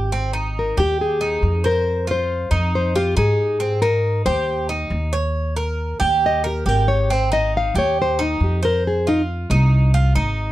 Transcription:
0.00 0.70 G#1 medium
0.00 0.10 G4 medium
0.12 0.33 C4 medium
0.33 0.76 D#4 medium
0.59 0.78 A#4 medium
0.77 1.38 D#2 loud
0.77 1.19 G4 medium
0.77 1.00 G4 medium
1.01 1.61 G#4 medium
1.21 1.63 D#4 medium
1.43 2.45 F2 medium
1.64 2.06 A#4 medium
1.64 2.06 C5 medium
2.07 2.50 F4 medium
2.07 2.50 C5 medium
2.51 3.13 F2 loud
2.51 2.93 D#4 medium
2.75 2.95 C5 medium
2.95 3.16 F4 medium
2.95 3.17 G4 medium
3.17 4.20 G#2 medium
3.17 3.59 D#4 medium
3.17 3.79 G#4 medium
3.60 3.81 C4 medium
3.82 4.25 D#4 medium
3.82 4.23 A#4 medium
4.26 4.87 D#2 loud
4.26 4.68 G4 medium
4.26 4.66 C5 medium
4.69 5.12 D#4 medium
4.90 5.94 D#2 medium
5.13 5.55 C#5 medium
5.56 5.99 A#4 medium
6.00 6.62 D#2 loud
6.00 6.43 G4 medium
6.26 6.46 D#5 medium
6.44 6.69 G4 medium
6.44 6.65 A#4 medium
6.66 7.69 G#1 medium
6.66 7.08 G4 medium
6.66 6.89 A#4 medium
6.88 7.13 C#5 medium
7.10 7.31 C4 medium
7.10 7.33 C5 medium
7.32 7.74 D#4 medium
7.32 7.54 D#5 medium
7.57 7.77 F5 medium
7.75 8.37 D#2 loud
7.75 8.18 G4 medium
7.75 7.98 C#5 medium
8.02 8.21 C5 medium
8.19 8.61 D#4 medium
8.19 8.41 D#4 soft
8.40 9.44 F2 medium
8.40 8.64 G4 medium
8.63 8.85 A#4 loud
8.63 9.05 C5 medium
8.87 9.07 G#4 medium
9.07 9.21 D#4 medium
9.07 9.49 F4 medium
9.50 10.12 C2 loud
9.50 9.93 D#4 medium
9.94 10.15 F4 medium
10.15 10.52 G#1 medium
10.15 10.52 D#4 medium

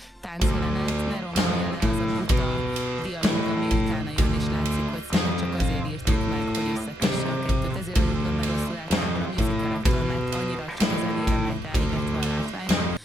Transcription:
0.41 1.08 D2 loud
0.41 kick loud
0.41 ride medium
0.88 ride medium
1.35 1.69 F2 medium
1.35 snare loud
1.35 ride loud
1.82 2.16 A2 loud
1.82 kick medium
1.82 ride medium
2.07 snare soft
2.29 2.96 B2 medium
2.29 kick loud
2.29 ride loud
2.76 ride medium
3.23 3.90 A2 medium
3.23 snare loud
3.23 ride medium
3.71 kick medium
3.71 ride medium
4.18 4.84 D2 medium
4.18 kick loud
4.18 ride medium
4.66 ride medium
5.12 5.79 F2 medium
5.12 snare loud
5.12 ride medium
5.60 kick medium
5.60 ride medium
6.07 6.74 A2 medium
6.07 kick loud
6.07 ride medium
6.55 ride medium
7.02 7.68 C3 loud
7.02 snare loud
7.02 ride medium
7.49 kick medium
7.49 ride medium
7.95 8.62 D2 loud
7.95 kick loud
7.95 ride medium
8.43 ride medium
8.90 9.23 F2 medium
8.90 snare loud
8.90 ride medium
9.38 9.71 A2 medium
9.38 kick medium
9.38 ride medium
9.85 10.51 B2 medium
9.85 kick loud
9.85 ride medium
10.32 ride medium
10.80 11.46 A2 medium
10.80 snare loud
10.80 ride medium
11.27 kick medium
11.27 ride medium
11.74 12.40 D2 loud
11.74 kick medium
11.74 ride medium
12.23 ride medium
12.69 12.97 F2 medium
12.69 snare loud
12.69 ride loud

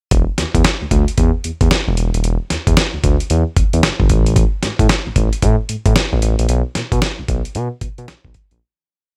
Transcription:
0.11 0.25 E1 loud
0.11 kick medium
0.11 closed hi-hat medium
0.38 0.45 E2 soft
0.38 snare medium
0.38 closed hi-hat medium
0.55 0.63 E2 loud
0.55 kick medium
0.55 closed hi-hat medium
0.64 snare loud
0.64 closed hi-hat medium
0.82 0.86 D2 soft
0.91 1.05 D2 medium
0.91 kick medium
0.91 closed hi-hat medium
1.08 closed hi-hat medium
1.18 1.31 E2 loud
1.18 kick medium
1.18 closed hi-hat medium
1.44 1.51 E2 soft
1.44 closed hi-hat medium
1.61 1.69 E2 medium
1.61 kick medium
1.61 closed hi-hat medium
1.71 snare loud
1.71 closed hi-hat medium
1.88 1.95 E1 medium
1.97 2.11 E1 medium
1.97 closed hi-hat medium
2.14 2.22 D#1 medium
2.14 closed hi-hat medium
2.24 2.37 E1 loud
2.24 closed hi-hat medium
2.50 2.57 E2 soft
2.50 snare medium
2.50 closed hi-hat medium
2.67 2.75 E2 loud
2.67 kick medium
2.67 closed hi-hat medium
2.77 snare loud
2.77 closed hi-hat medium
2.94 2.98 D2 soft
3.04 3.17 D2 loud
3.04 kick medium
3.04 closed hi-hat medium
3.20 closed hi-hat medium
3.30 3.44 E2 loud
3.30 closed hi-hat medium
3.56 3.63 E2 soft
3.56 kick medium
3.56 closed hi-hat medium
3.73 3.81 E2 medium
3.73 closed hi-hat medium
3.83 3.90 G1 soft
3.83 snare loud
3.83 closed hi-hat medium
4.00 4.12 G1 medium
4.00 kick medium
4.09 4.44 A1 loud
4.09 kick medium
4.09 closed hi-hat medium
4.26 closed hi-hat medium
4.36 kick medium
4.36 closed hi-hat medium
4.63 4.70 A2 soft
4.63 snare medium
4.63 closed hi-hat medium
4.79 4.87 A2 loud
4.79 kick medium
4.79 closed hi-hat medium
4.89 snare loud
4.89 closed hi-hat medium
5.07 5.11 A1 soft
5.16 5.29 A1 loud
5.16 kick medium
5.16 closed hi-hat medium
5.33 closed hi-hat medium
5.42 5.56 A2 loud
5.42 kick medium
5.42 closed hi-hat medium
5.69 5.76 A2 soft
5.69 closed hi-hat medium
5.86 5.94 A2 medium
5.86 kick medium
5.86 closed hi-hat medium
5.96 snare loud
5.96 closed hi-hat medium
6.13 6.20 A1 medium
6.22 6.36 A1 medium
6.22 closed hi-hat medium
6.39 6.47 A#1 medium
6.39 closed hi-hat medium
6.49 6.62 B1 loud
6.49 closed hi-hat medium
6.75 6.82 B2 soft
6.75 snare medium
6.75 closed hi-hat medium
6.92 7.00 B2 loud
6.92 kick medium
6.92 closed hi-hat medium
7.02 snare loud
7.02 closed hi-hat medium
7.19 7.23 B1 soft
7.28 7.42 B1 medium
7.28 kick medium
7.28 closed hi-hat medium
7.45 closed hi-hat medium
7.55 7.69 B2 loud
7.55 closed hi-hat medium
7.81 7.88 B2 soft
7.81 kick medium
7.81 closed hi-hat medium
7.98 8.06 B2 medium
7.98 closed hi-hat medium
8.08 8.15 B1 soft
8.08 snare loud
8.08 closed hi-hat medium
8.25 8.33 B1 medium
8.25 kick medium
8.34 kick medium
8.34 closed hi-hat medium
8.51 8.59 A#1 medium
8.51 closed hi-hat medium

